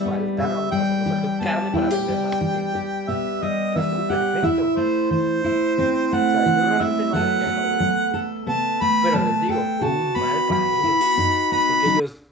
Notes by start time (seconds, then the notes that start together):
Already playing: E3 G3 G4 E5
0.05 B3
0.38 B2 E5
0.71 G3 G5
1.06 E3 G4
1.40 B3 A5
1.73 E2 E4 G5
1.91 G4
2.08 G3
2.41 E3
2.75 G4
3.08 B2 B3 E5
3.42 G3 D#5
3.76 E3 B3 E5
4.10 G4 F#5
4.42 E2 E4 E5
4.77 A3 C5
5.11 E3 C5
5.44 E4
5.78 E2 C4
6.12 A3 F#5
6.46 E3 C4
6.80 E4 E5
7.13 F#2 F#3 A3 B3 A4 F#5
7.46 A3
7.80 F#3
8.14 A4
8.47 C3 B3 A5
8.81 A3 B5
9.14 F#3 B3 A5
9.49 A4 G5
9.81 B2 F#4 A5
10.16 B3 B5
10.50 F#3 B5
10.83 E4
11.01 F#4
11.17 F#2 D#4
11.52 B3 B5
11.86 F#3 D#4